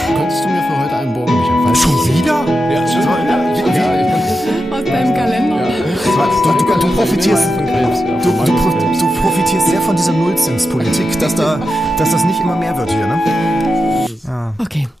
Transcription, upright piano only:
1.27 E3 G#4
1.47 E4
1.67 B3
1.87 G#4
2.07 B3
2.27 G#4
2.47 E3 G#4
2.67 E4
2.87 B3
3.06 G#4
3.27 B3
3.47 G#4
3.66 F#3 A4
3.86 C#4
4.06 A3
4.27 A4
4.47 A3
4.66 A4
4.87 F#3 A4
5.07 C#4
5.28 A3
5.47 A4
5.68 A3
5.88 A4
6.07 G3 F#4
6.27 E4
6.48 B3
6.68 F#4
6.88 B3
7.08 F#4
7.28 G3
7.48 E4
7.68 B3
7.87 F#4
8.08 B3
8.27 F#4
8.47 E3 A4
8.67 C#4
8.86 B3
9.06 A4
9.26 B3
9.46 A4
9.66 E3 A4
9.86 C#4
10.06 B3
10.26 A4
10.46 B3
10.66 A4
10.87 E3 A4
11.26 C#4
11.66 A4
12.06 A3
12.45 C#4
12.85 A4
13.26 E3 A4
13.65 C#4

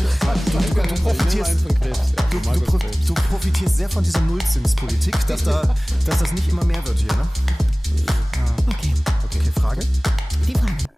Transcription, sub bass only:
Already playing: C2
0.47 G1
0.96 D2
1.45 D2
1.94 C2
2.44 D2
2.93 D2
3.42 D2
3.91 E2
4.40 A1
4.89 D2
5.39 D2
5.88 C2
6.37 D2
6.86 C2
7.35 C2
7.85 D2
8.34 C2
8.83 D2
9.32 D2
9.81 C2
10.30 D2
10.80 D2

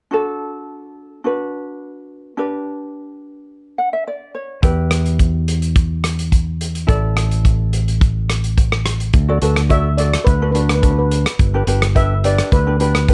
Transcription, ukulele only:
0.11 D4 F#4 A4
1.24 D4 F#4 B4
2.37 D4 G4 B4
3.78 F#5
3.93 E5
4.07 D5
4.35 C#5
4.62 E4 G4 B4
6.87 E4 A4 D5
9.28 F#4 A4 D5
9.42 F#4 A4 B4
9.69 F#4 A4 D5
9.99 F#4 A4 D5
10.42 D4 F#4 B4
10.54 D4 F#4 B4
10.82 D4 F#4 B4
11.54 D4 G4 B4
11.67 D4 G4 B4
11.95 D4 G4 B4
12.24 D4 G4 B4
12.67 D4 G4 B4
12.80 D4 G4 B4
13.08 D4 G4 B4

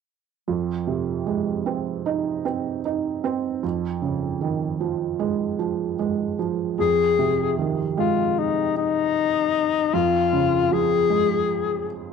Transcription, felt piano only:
0.48 F2
0.87 C3
1.26 G#3
1.66 C4
2.06 D#4
2.45 C4
2.85 D#4
3.24 C4
3.63 F2
4.02 C#3
4.41 D#3
4.80 F3
5.19 G#3
5.59 F3
5.99 G#3
6.39 F3
6.79 F2
7.19 C3
7.59 D#3
7.97 G#3
9.94 F2
10.33 C#3
10.72 F3
11.10 G#3

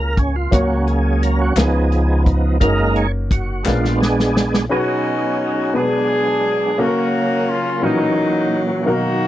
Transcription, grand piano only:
Already playing: A#3 C#4 F4 F#4 G#4 A#4
0.51 C#3 A#3 C#4 F#4 A#4 C#5
1.56 C#3 B3 C#4 F4 G#4 A#4
1.64 B4
2.61 A#3 C#4 D#4 F#4 A#4
3.65 A#2 B3 C#4 F4 G#4 A#4
3.72 D4
4.69 B2 C#4 D#4 F#4 G#4 B4
5.73 B2 B3 D4 F#4 G#4 B4
6.78 A#3 C#4 F#4 A4 F5
6.86 A#4
7.82 A#2 E3 A#3 C#4 F#4 A#4
8.86 B2 F#3 A#3 D#4 F#4 A#4

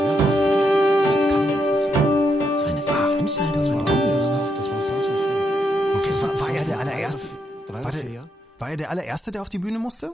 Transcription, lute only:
Already playing: D4
0.19 G3 D4
0.61 G3 D4
1.03 G3 D4
1.48 G3 D4
1.93 G3 D4
2.40 G3 D4
2.87 G3 D4
3.37 G3 D4
3.85 G3 D4

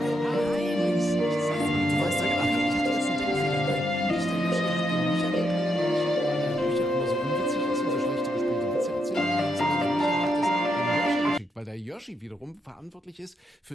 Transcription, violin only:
Already playing: A#4
0.33 D5
1.59 F5
4.10 D#5
5.34 D5
6.58 C5
9.16 F5
9.39 D5
9.59 F5
9.81 D5
10.02 F5
10.24 D5
10.43 F5
10.65 D5
10.86 F5
11.06 D5
11.27 F5

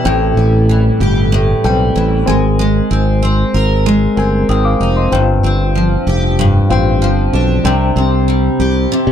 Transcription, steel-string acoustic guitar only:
Already playing: E3 G3 B3 E4
0.05 A2
0.37 G3
0.69 E3
1.01 G4
1.32 A2
1.64 G3
1.96 E3
2.27 G#3
2.59 G#3
2.91 C4
3.23 C4
3.54 A#4
3.86 G#3
4.17 C4
4.49 C4
4.81 D#4
5.12 G2
5.44 C4
5.75 F3
6.07 G4
6.39 G2
6.70 C4
7.02 F3
7.33 D4
7.65 C3
7.97 C4
8.28 G3
8.60 G4
8.92 C3

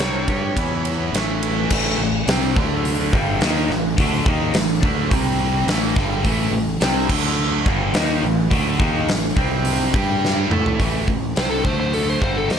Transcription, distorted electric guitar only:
0.01 C3 G3 C4
0.28 G3 D4 G4
0.58 E3 B3 E4
1.13 A2 E3 A3
1.72 A2 E3 A3
2.00 A2 E3
2.28 C3 G3 C4
2.57 D3 A3 D4
3.14 G2 D3 G3
3.42 D#3 A#3 D#4
3.71 A2 E3
4.00 D3 A3 D4
4.27 D#3 A#3 D#4
4.55 A2 E3
4.83 D3 A3 D4
5.11 C3 G3 C4
5.67 A2 E3 A3
5.96 G2 D3 G3
6.23 A2 E3 A3
6.52 A2 E3
6.81 C3 G3 C4
7.10 D3 A3 D4
7.67 G2 D3 G3
7.94 D#3 A#3 D#4
8.24 A2 E3
8.50 D3 A3 D4
8.78 D#3 A#3 D#4
9.08 A2 E3
9.37 C3 G3 C4
9.94 G3 D4 G4
10.51 A3 E4 A4
10.79 A2 E3 A3
11.08 A2 E3
11.37 C3 G3 C4
11.64 D3 A3 D4
12.21 G2 D3 G3
12.48 D#3 A#3 D#4

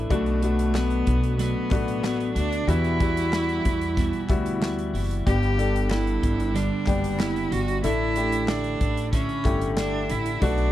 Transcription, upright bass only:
0.10 B1
1.07 B1
1.72 A1
2.36 D2
2.68 E2
3.65 E2
4.30 D2
4.94 F#1
5.27 G1
6.23 G1
6.87 F#1
7.52 G1
7.83 A1
8.81 A1
9.45 G1
10.10 A1
10.42 B1

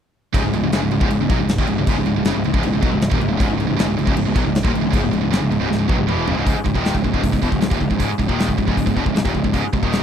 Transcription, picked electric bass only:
0.34 C#1
0.44 C#1
0.53 C#1
0.63 C#1
0.72 F#1
0.83 C#1
0.93 C#1
1.01 C#1
1.12 C#1
1.21 C#1
1.30 B1
1.40 C#1
1.58 D#1
1.68 C#1
1.78 C#1
1.87 C#1
1.97 C#1
2.07 C#1
2.15 C#1
2.24 F#1
2.35 C#1
2.45 C#1
2.54 C#1
2.66 C#1
2.74 C#1
2.82 B1
2.93 C#1
3.11 D#1
3.20 C#1
3.31 C#1
3.40 C#1
3.49 C#1
3.59 C#1
3.69 C#1
3.79 F#1
3.90 C#1
3.99 C#1
4.07 C#1
4.17 C#1
4.28 C#1
4.36 B1
4.45 C#1
4.64 D#1
4.74 C#1
4.84 C#1
4.93 C#1
5.04 C#1
5.13 C#1
5.23 C#1
5.32 F#1
5.42 C#1
5.51 C#1
5.60 C#1
5.69 C#1
5.79 C#1
5.89 B1
5.98 C#1
6.08 E1
6.28 F#1
6.37 C#1
6.46 C#1
6.57 muted picked electric bass stroke
6.66 C#1
6.76 D#1
6.95 C#1
7.05 C#1
7.14 C#1
7.24 C#1
7.33 C#1
7.42 E1
7.52 C#1
7.62 C#1
7.71 D#1
7.81 C#1
7.91 C#1
8.00 C#1
8.10 muted picked electric bass stroke
8.19 C#1
8.29 D#1
8.48 C#1
8.58 C#1
8.68 C#1
8.77 C#1
8.87 C#1
8.96 E1
9.06 C#1
9.15 C#1
9.26 D#1
9.35 C#1
9.45 C#1
9.54 C#1
9.65 muted picked electric bass stroke
9.73 C#1
9.83 D#1

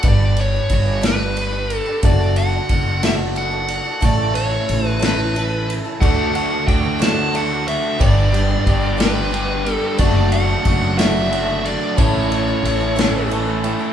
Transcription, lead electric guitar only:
0.08 D5
0.41 C#5
0.74 C#5
1.05 B4
1.76 A4
2.05 D5
2.37 F#5
3.04 E5
3.37 F#5
4.05 D5
4.35 C#5
4.86 B4
5.03 B4
6.00 F#5
6.36 F#5
6.68 G5
7.02 A5
7.36 F#5
7.68 E5
8.01 D5
9.00 B4
9.72 A4
9.99 D5
10.32 F#5
10.98 E5
11.65 D5
11.99 C#5

